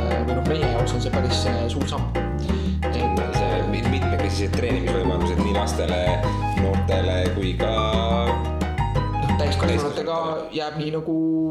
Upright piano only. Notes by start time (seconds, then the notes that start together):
0.11 F#3 A#3 D#4
0.29 F4 F5
0.46 D#4 F#4 A#4 D#5
0.63 F#4 F#5
0.79 G#3 B3 D#4
1.14 F4 F5
1.30 D#4 G#4 B4 D#5
1.47 G#3 B3 D#4
2.14 F3 G#3 D4
2.84 F#3 A#3 D#4
3.01 G#4 G#5
3.18 F#4 A#4 D#5 F#5
3.34 G#4 B4 D#5 G#5
3.51 G#3 B3 D#4
3.86 F#4 F#5
4.02 F4 F5
4.19 G#3 B3 D#4
4.88 F3 G#3 D4
5.05 A5
5.22 A#5
5.40 B5
5.56 F#3 A#3 D#4 A#5
5.73 D#5
5.90 F#5
6.08 A#5
6.25 G#3 B3 D#4 B5
6.41 G#5
6.92 G#3 B3 D#4
7.60 F3 G#3 D4
7.77 D6
7.95 B5
8.12 A5
8.28 F#3 A#3 D#4 A#5
8.45 D#5
8.62 F#5
8.79 A#5
8.96 G#3 B3 D#4 B5
9.13 G#5
9.30 A#5
9.46 G5
9.63 D#4 F4 G#4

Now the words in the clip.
või noh, meie jaoks on see päris suur samm. see on see mitmekesised treenimisvõimalused nii lastele, noortele kui ka. noh, täiskasvanutega jääb nii nagu